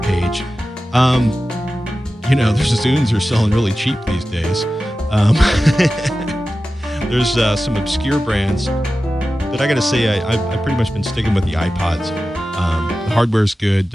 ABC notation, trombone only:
X:1
M:4/4
L:1/8
Q:1/4=163
K:Fmix
V:1 name="Trombone"
_A F z4 D2 | F2 z2 F2 _A2 | z2 E2 G2 z2 | A2 c2 z F D2- |
D E D z4 F | D3 E D z2 C | B, =B, C D =E D C A,- | A,4 z4 |
D, E,2 F,3 G, E, |]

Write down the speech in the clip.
page? Um, you know, there's Zunes are selling really cheap these days. Um, there's uh, some obscure brands that I got to say I, I I pretty much been sticking with the iPods. Um, the hardware is good.